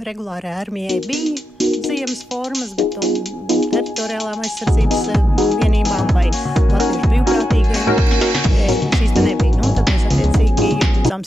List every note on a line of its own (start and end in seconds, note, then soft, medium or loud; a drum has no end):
0.89 0.97 B3 medium
0.89 0.97 D#4 medium
0.89 0.97 F#4 medium
0.89 0.97 A#4 medium
0.89 8.44 G#5 medium
0.89 closed hi-hat medium
1.03 closed hi-hat soft
1.12 1.25 B3 medium
1.12 1.25 D#4 medium
1.12 1.25 F#4 medium
1.12 1.25 A#4 medium
1.12 open hi-hat loud
1.26 closed hi-hat medium
1.37 closed hi-hat medium
1.60 1.72 B3 medium
1.60 1.72 D#4 medium
1.60 1.73 F#4 medium
1.60 1.73 A#4 loud
1.60 open hi-hat loud
1.73 closed hi-hat soft
1.83 1.91 B3 medium
1.83 1.91 D#4 medium
1.83 1.91 F#4 medium
1.83 1.92 A#4 medium
1.83 closed hi-hat medium
1.97 closed hi-hat soft
2.07 open hi-hat loud
2.21 closed hi-hat soft
2.31 closed hi-hat medium
2.44 closed hi-hat soft
2.55 open hi-hat loud
2.78 2.86 B3 medium
2.78 2.86 D#4 medium
2.78 2.86 F4 medium
2.78 2.86 G#4 medium
2.78 closed hi-hat medium
2.92 closed hi-hat soft
3.01 3.14 B3 medium
3.01 3.14 D#4 medium
3.01 3.14 F4 medium
3.01 3.14 G#4 medium
3.01 open hi-hat loud
3.15 closed hi-hat soft
3.26 closed hi-hat medium
3.49 3.61 B3 medium
3.49 3.62 D#4 medium
3.49 3.62 F4 medium
3.49 3.62 G#4 medium
3.49 open hi-hat loud
3.63 closed hi-hat soft
3.72 3.80 B3 medium
3.72 3.80 D#4 medium
3.72 3.80 F4 medium
3.72 3.81 G#4 medium
3.72 closed hi-hat medium
3.86 closed hi-hat soft
3.96 open hi-hat loud
4.10 closed hi-hat soft
4.20 closed hi-hat medium
4.33 closed hi-hat soft
4.44 open hi-hat loud
4.57 open hi-hat medium
4.67 4.89 E3 medium
4.67 4.75 B3 medium
4.67 4.90 B3 medium
4.67 4.75 D#4 medium
4.67 4.90 D#4 medium
4.67 4.75 F#4 medium
4.67 4.75 G#4 medium
4.67 4.91 G#4 medium
4.67 kick loud
4.67 closed hi-hat medium
4.81 closed hi-hat soft
4.81 high conga loud
4.81 shaker soft
4.90 5.12 E3 medium
4.90 5.03 B3 medium
4.90 5.13 B3 medium
4.90 5.03 D#4 medium
4.90 5.14 D#4 medium
4.90 5.03 F#4 medium
4.90 5.03 G#4 medium
4.90 5.14 G#4 medium
4.90 open hi-hat loud
5.04 closed hi-hat soft
5.04 shaker medium
5.14 5.27 E3 medium
5.14 5.28 B3 medium
5.14 5.27 D#4 medium
5.14 5.25 G#4 loud
5.14 kick loud
5.14 closed hi-hat medium
5.27 5.37 B3 medium
5.27 5.38 D#4 medium
5.27 5.38 G#4 medium
5.27 high conga medium
5.27 shaker soft
5.37 5.51 E3 medium
5.37 5.50 B3 medium
5.37 5.51 B3 medium
5.37 5.50 D#4 medium
5.37 5.50 F#4 medium
5.37 5.51 G#4 loud
5.37 5.49 G#4 medium
5.37 open hi-hat loud
5.51 5.84 B3 soft
5.51 5.85 D#4 soft
5.51 5.85 G#4 medium
5.51 closed hi-hat soft
5.61 5.69 B3 medium
5.61 5.69 D#4 medium
5.61 5.69 F#4 medium
5.61 5.69 G#4 medium
5.61 kick loud
5.61 closed hi-hat medium
5.75 closed hi-hat soft
5.84 6.07 E3 medium
5.84 6.08 B3 medium
5.84 6.08 D#4 medium
5.84 6.09 G#4 medium
5.84 open hi-hat loud
5.98 closed hi-hat soft
5.98 low conga medium
5.98 shaker medium
6.08 6.32 E3 medium
6.08 6.31 B3 medium
6.08 6.33 D#4 medium
6.08 6.33 G#4 medium
6.08 kick loud
6.08 closed hi-hat medium
6.08 shaker medium
6.22 closed hi-hat soft
6.32 6.45 A#3 medium
6.32 6.46 C#4 medium
6.32 6.44 F#4 medium
6.32 open hi-hat loud
6.45 6.55 C#4 soft
6.45 6.56 F#4 medium
6.45 high conga medium
6.45 shaker medium
6.56 6.78 A#3 medium
6.56 6.64 C#4 medium
6.56 6.79 C#4 medium
6.56 6.64 D#4 medium
6.56 6.64 F#4 medium
6.56 6.80 F#4 medium
6.56 6.64 A#4 medium
6.56 kick loud
6.56 closed hi-hat medium
6.56 shaker medium
6.69 closed hi-hat soft
6.69 high conga loud
6.69 shaker soft
6.79 7.02 A#3 medium
6.79 6.92 C#4 medium
6.79 7.03 C#4 medium
6.79 6.92 D#4 medium
6.79 6.92 F#4 medium
6.79 7.03 F#4 medium
6.79 6.92 A#4 medium
6.79 open hi-hat loud
6.93 closed hi-hat soft
7.03 7.17 A#3 medium
7.03 7.17 C#4 medium
7.03 7.15 F#4 medium
7.03 kick loud
7.03 closed hi-hat medium
7.16 7.26 C#4 medium
7.16 7.27 F#4 medium
7.16 high conga medium
7.16 shaker soft
7.26 7.40 A#3 medium
7.26 7.39 C#4 medium
7.26 7.41 C#4 medium
7.26 7.39 D#4 medium
7.26 7.39 F#4 medium
7.26 7.39 A#4 loud
7.26 open hi-hat loud
7.40 7.74 C#4 soft
7.40 7.74 F#4 medium
7.40 closed hi-hat soft
7.40 shaker medium
7.50 7.58 C#4 medium
7.50 7.58 D#4 medium
7.50 7.58 F#4 medium
7.50 7.58 A#4 medium
7.50 kick loud
7.50 closed hi-hat medium
7.50 reverse cymbal medium
7.64 closed hi-hat soft
7.74 7.96 A#3 medium
7.74 7.97 C#4 medium
7.74 7.98 F#4 medium
7.74 open hi-hat loud
7.87 8.19 C#4 medium
7.87 8.19 D#4 medium
7.87 8.19 F#4 medium
7.87 8.19 A#4 loud
7.87 closed hi-hat soft
7.87 low conga medium
7.87 shaker medium
7.97 8.20 A#3 medium
7.97 8.21 C#4 medium
7.97 8.22 F#4 medium
7.97 kick loud
7.97 closed hi-hat medium
7.97 shaker medium
8.11 snare medium
8.11 closed hi-hat soft
8.21 8.34 A#3 medium
8.21 8.29 C#4 medium
8.21 8.35 C#4 medium
8.21 8.29 D#4 medium
8.21 8.29 F#4 medium
8.21 8.33 F#4 medium
8.21 8.29 A#4 medium
8.21 snare medium
8.21 open hi-hat loud
8.34 8.45 C#4 medium
8.34 8.45 F#4 medium
8.34 snare medium
8.34 open hi-hat medium
8.34 high conga medium
8.34 shaker medium
8.44 8.55 G#1 loud
8.44 8.67 F#3 medium
8.44 8.52 B3 medium
8.44 8.67 B3 medium
8.44 8.53 D#4 medium
8.44 8.53 F#4 medium
8.44 8.69 F#4 medium
8.44 8.53 A#4 medium
8.44 kick loud
8.44 closed hi-hat loud
8.44 crash medium
8.58 closed hi-hat soft
8.68 8.82 F#3 medium
8.68 8.81 B3 medium
8.68 8.82 B3 medium
8.68 8.81 D#4 medium
8.68 8.81 F#4 medium
8.68 8.80 F#4 medium
8.68 8.81 A#4 medium
8.68 open hi-hat loud
8.68 low conga medium
8.81 8.91 B3 medium
8.81 8.92 D#4 medium
8.81 8.92 F#4 medium
8.81 closed hi-hat soft
8.81 high conga medium
8.81 shaker medium
8.92 9.14 F#3 medium
8.92 9.15 B3 medium
8.92 9.16 D#4 medium
8.92 9.16 F#4 medium
8.92 kick loud
8.92 snare loud
8.92 closed hi-hat medium
9.06 closed hi-hat soft
9.15 9.26 F#2 medium
9.15 9.29 F#3 medium
9.15 9.28 B3 medium
9.15 9.29 B3 medium
9.15 9.28 D#4 medium
9.15 9.28 F#4 medium
9.15 9.27 F#4 medium
9.15 9.28 A#4 loud
9.15 open hi-hat loud
9.28 9.53 B3 soft
9.28 9.52 D#4 soft
9.28 9.51 F#4 medium
9.28 closed hi-hat soft
9.39 9.47 B3 medium
9.39 9.47 D#4 medium
9.39 9.47 F#4 medium
9.39 9.48 A#4 medium
9.39 kick loud
9.39 closed hi-hat medium
9.52 9.62 B3 medium
9.52 9.63 D#4 medium
9.52 9.63 F#4 medium
9.52 closed hi-hat soft
9.52 low conga medium
9.52 shaker soft
9.62 9.73 G#1 loud
9.62 9.76 F#3 medium
9.62 9.77 B3 medium
9.62 9.76 D#4 medium
9.62 9.74 F#4 medium
9.62 open hi-hat loud
9.75 9.84 G#1 medium
9.75 9.86 B3 soft
9.75 9.87 D#4 medium
9.75 9.86 F#4 medium
9.75 closed hi-hat soft
9.86 10.10 F#3 medium
9.86 10.09 B3 medium
9.86 10.11 D#4 medium
9.86 10.11 F#4 loud
9.86 kick loud
9.86 snare loud
9.86 closed hi-hat loud
10.00 closed hi-hat soft
10.10 10.21 C#2 medium
10.10 10.56 F3 medium
10.10 10.57 B3 medium
10.10 10.57 C#4 medium
10.10 10.59 G#4 medium
10.10 open hi-hat loud
10.24 10.32 C#2 medium
10.24 closed hi-hat soft
10.34 10.44 C#2 loud
10.34 10.42 B3 medium
10.34 10.42 D#4 medium
10.34 10.42 F4 medium
10.34 10.42 G#4 medium
10.34 kick loud
10.34 closed hi-hat medium
10.47 closed hi-hat soft
10.47 shaker soft
10.57 10.71 F3 medium
10.57 10.70 B3 medium
10.57 10.71 B3 medium
10.57 10.70 C#4 medium
10.57 10.70 D#4 medium
10.57 10.70 F4 medium
10.57 10.70 G#4 medium
10.57 10.69 G#4 medium
10.57 open hi-hat loud
10.57 low conga medium
10.70 10.80 B3 medium
10.70 10.81 C#4 medium
10.70 10.81 G#4 medium
10.70 closed hi-hat soft
10.70 high conga medium
10.70 shaker medium
10.81 11.03 F3 medium
10.81 11.04 B3 medium
10.81 11.05 C#4 medium
10.81 11.06 G#4 loud
10.81 kick loud
10.81 snare loud
10.81 closed hi-hat medium
10.94 closed hi-hat soft
11.04 11.10 B2 medium
11.04 11.10 F3 medium
11.04 11.10 B3 medium
11.04 11.10 C#4 medium
11.04 11.10 D#4 medium
11.04 11.10 F4 medium
11.04 11.10 G#4 loud
11.04 11.10 G#4 medium
11.04 open hi-hat loud